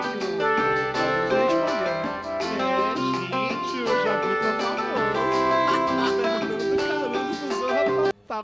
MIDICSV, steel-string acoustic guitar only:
0, 0, Header, 1, 3, 480
1, 0, Start_track
1, 0, Key_signature, 0, "major"
1, 0, Tempo, 364299
1, 1245, Time_signature, 4, 2, 24, 8
1, 10684, End_track
2, 0, Start_track
2, 0, Title_t, "Steel-string acoustic guitar"
2, 0, Program_c, 0, 25
2, 19, Note_on_c, 0, 67, 70
2, 44, Note_on_c, 0, 59, 59
2, 51, Note_on_c, 0, 55, 59
2, 262, Note_off_c, 0, 67, 0
2, 264, Note_off_c, 0, 55, 0
2, 268, Note_off_c, 0, 59, 0
2, 751, Note_on_c, 0, 50, 46
2, 761, Note_on_c, 0, 55, 47
2, 775, Note_on_c, 0, 59, 52
2, 784, Note_on_c, 0, 67, 51
2, 1229, Note_off_c, 0, 50, 0
2, 1234, Note_off_c, 0, 55, 0
2, 1234, Note_on_c, 0, 48, 60
2, 1240, Note_on_c, 0, 52, 66
2, 1241, Note_off_c, 0, 59, 0
2, 1245, Note_off_c, 0, 67, 0
2, 1252, Note_on_c, 0, 55, 64
2, 1256, Note_on_c, 0, 62, 66
2, 1262, Note_on_c, 0, 64, 75
2, 1701, Note_off_c, 0, 52, 0
2, 1711, Note_off_c, 0, 48, 0
2, 1717, Note_off_c, 0, 55, 0
2, 1717, Note_on_c, 0, 52, 43
2, 1722, Note_off_c, 0, 62, 0
2, 1725, Note_off_c, 0, 64, 0
2, 1733, Note_on_c, 0, 55, 48
2, 1739, Note_on_c, 0, 62, 51
2, 1746, Note_on_c, 0, 64, 48
2, 1943, Note_off_c, 0, 64, 0
2, 1952, Note_off_c, 0, 52, 0
2, 1952, Note_off_c, 0, 62, 0
2, 1959, Note_on_c, 0, 64, 62
2, 1960, Note_off_c, 0, 55, 0
2, 1968, Note_on_c, 0, 62, 61
2, 1985, Note_on_c, 0, 55, 60
2, 1991, Note_on_c, 0, 52, 53
2, 2194, Note_off_c, 0, 64, 0
2, 2196, Note_off_c, 0, 52, 0
2, 2198, Note_off_c, 0, 62, 0
2, 2201, Note_off_c, 0, 55, 0
2, 2678, Note_on_c, 0, 52, 43
2, 2691, Note_on_c, 0, 55, 44
2, 2703, Note_on_c, 0, 62, 46
2, 2711, Note_on_c, 0, 64, 51
2, 3154, Note_off_c, 0, 52, 0
2, 3160, Note_off_c, 0, 55, 0
2, 3166, Note_off_c, 0, 62, 0
2, 3171, Note_off_c, 0, 64, 0
2, 3171, Note_on_c, 0, 53, 69
2, 3183, Note_on_c, 0, 55, 64
2, 3192, Note_on_c, 0, 60, 68
2, 3203, Note_on_c, 0, 65, 72
2, 3640, Note_off_c, 0, 53, 0
2, 3647, Note_off_c, 0, 55, 0
2, 3651, Note_off_c, 0, 60, 0
2, 3657, Note_off_c, 0, 65, 0
2, 3661, Note_on_c, 0, 53, 48
2, 3670, Note_on_c, 0, 55, 50
2, 3681, Note_on_c, 0, 60, 49
2, 3688, Note_on_c, 0, 65, 57
2, 3872, Note_off_c, 0, 65, 0
2, 3885, Note_off_c, 0, 53, 0
2, 3888, Note_on_c, 0, 65, 62
2, 3890, Note_off_c, 0, 55, 0
2, 3895, Note_off_c, 0, 60, 0
2, 3910, Note_on_c, 0, 60, 64
2, 3925, Note_on_c, 0, 55, 57
2, 4115, Note_off_c, 0, 55, 0
2, 4119, Note_off_c, 0, 65, 0
2, 4121, Note_off_c, 0, 60, 0
2, 4593, Note_on_c, 0, 53, 44
2, 4606, Note_on_c, 0, 55, 45
2, 4624, Note_on_c, 0, 60, 46
2, 4632, Note_on_c, 0, 65, 50
2, 5062, Note_off_c, 0, 53, 0
2, 5062, Note_off_c, 0, 55, 0
2, 5067, Note_on_c, 0, 50, 62
2, 5078, Note_on_c, 0, 55, 67
2, 5083, Note_off_c, 0, 60, 0
2, 5088, Note_on_c, 0, 59, 66
2, 5091, Note_off_c, 0, 65, 0
2, 5101, Note_on_c, 0, 67, 76
2, 5539, Note_off_c, 0, 50, 0
2, 5546, Note_off_c, 0, 55, 0
2, 5554, Note_on_c, 0, 50, 47
2, 5560, Note_off_c, 0, 59, 0
2, 5561, Note_on_c, 0, 55, 46
2, 5566, Note_off_c, 0, 67, 0
2, 5575, Note_on_c, 0, 59, 46
2, 5582, Note_on_c, 0, 67, 52
2, 5786, Note_off_c, 0, 67, 0
2, 5793, Note_off_c, 0, 50, 0
2, 5796, Note_off_c, 0, 55, 0
2, 5802, Note_on_c, 0, 67, 64
2, 5803, Note_off_c, 0, 59, 0
2, 5823, Note_on_c, 0, 59, 53
2, 5831, Note_on_c, 0, 55, 54
2, 6036, Note_off_c, 0, 67, 0
2, 6037, Note_off_c, 0, 55, 0
2, 6041, Note_off_c, 0, 59, 0
2, 6519, Note_on_c, 0, 50, 50
2, 6532, Note_on_c, 0, 55, 46
2, 6545, Note_on_c, 0, 59, 51
2, 6548, Note_on_c, 0, 67, 50
2, 6995, Note_off_c, 0, 50, 0
2, 7001, Note_off_c, 0, 55, 0
2, 7003, Note_on_c, 0, 48, 63
2, 7008, Note_off_c, 0, 59, 0
2, 7009, Note_off_c, 0, 67, 0
2, 7017, Note_on_c, 0, 52, 67
2, 7022, Note_on_c, 0, 55, 69
2, 7028, Note_on_c, 0, 60, 72
2, 7039, Note_on_c, 0, 64, 66
2, 7465, Note_off_c, 0, 52, 0
2, 7477, Note_off_c, 0, 48, 0
2, 7477, Note_off_c, 0, 55, 0
2, 7480, Note_on_c, 0, 52, 49
2, 7486, Note_off_c, 0, 60, 0
2, 7493, Note_on_c, 0, 55, 50
2, 7495, Note_off_c, 0, 64, 0
2, 7502, Note_on_c, 0, 60, 52
2, 7509, Note_on_c, 0, 64, 53
2, 7703, Note_off_c, 0, 64, 0
2, 7715, Note_off_c, 0, 52, 0
2, 7715, Note_off_c, 0, 60, 0
2, 7719, Note_on_c, 0, 64, 66
2, 7722, Note_off_c, 0, 55, 0
2, 7731, Note_on_c, 0, 60, 61
2, 7742, Note_on_c, 0, 55, 64
2, 7754, Note_on_c, 0, 52, 54
2, 7952, Note_off_c, 0, 52, 0
2, 7954, Note_off_c, 0, 55, 0
2, 7954, Note_off_c, 0, 64, 0
2, 7961, Note_off_c, 0, 60, 0
2, 8439, Note_on_c, 0, 52, 43
2, 8446, Note_on_c, 0, 55, 45
2, 8458, Note_on_c, 0, 60, 42
2, 8463, Note_on_c, 0, 64, 55
2, 8903, Note_off_c, 0, 52, 0
2, 8909, Note_on_c, 0, 50, 63
2, 8911, Note_off_c, 0, 55, 0
2, 8923, Note_off_c, 0, 60, 0
2, 8926, Note_off_c, 0, 64, 0
2, 8926, Note_on_c, 0, 55, 70
2, 8936, Note_on_c, 0, 62, 70
2, 8947, Note_on_c, 0, 67, 73
2, 9382, Note_off_c, 0, 50, 0
2, 9390, Note_off_c, 0, 55, 0
2, 9398, Note_on_c, 0, 50, 62
2, 9402, Note_off_c, 0, 62, 0
2, 9406, Note_on_c, 0, 55, 67
2, 9407, Note_off_c, 0, 67, 0
2, 9419, Note_on_c, 0, 62, 68
2, 9424, Note_on_c, 0, 67, 76
2, 9868, Note_off_c, 0, 50, 0
2, 9876, Note_off_c, 0, 55, 0
2, 9883, Note_off_c, 0, 62, 0
2, 9885, Note_off_c, 0, 67, 0
2, 10353, Note_on_c, 0, 50, 49
2, 10370, Note_on_c, 0, 55, 54
2, 10380, Note_on_c, 0, 62, 49
2, 10391, Note_on_c, 0, 67, 55
2, 10564, Note_off_c, 0, 67, 0
2, 10580, Note_on_c, 0, 67, 77
2, 10583, Note_off_c, 0, 62, 0
2, 10589, Note_off_c, 0, 50, 0
2, 10598, Note_off_c, 0, 55, 0
2, 10599, Note_on_c, 0, 62, 63
2, 10612, Note_on_c, 0, 55, 53
2, 10684, Note_off_c, 0, 55, 0
2, 10684, Note_off_c, 0, 62, 0
2, 10684, Note_off_c, 0, 67, 0
2, 10684, End_track
3, 0, Start_track
3, 0, Title_t, "Muted steel-string acoustic guitar strokes"
3, 271, Note_on_c, 9, 29, 53
3, 403, Note_off_c, 9, 29, 0
3, 2206, Note_on_c, 9, 29, 59
3, 2338, Note_off_c, 9, 29, 0
3, 4125, Note_on_c, 9, 29, 59
3, 4257, Note_off_c, 9, 29, 0
3, 6043, Note_on_c, 9, 29, 60
3, 6175, Note_off_c, 9, 29, 0
3, 7963, Note_on_c, 9, 29, 65
3, 8095, Note_off_c, 9, 29, 0
3, 9884, Note_on_c, 9, 29, 62
3, 10016, Note_off_c, 9, 29, 0
3, 10684, End_track
0, 0, End_of_file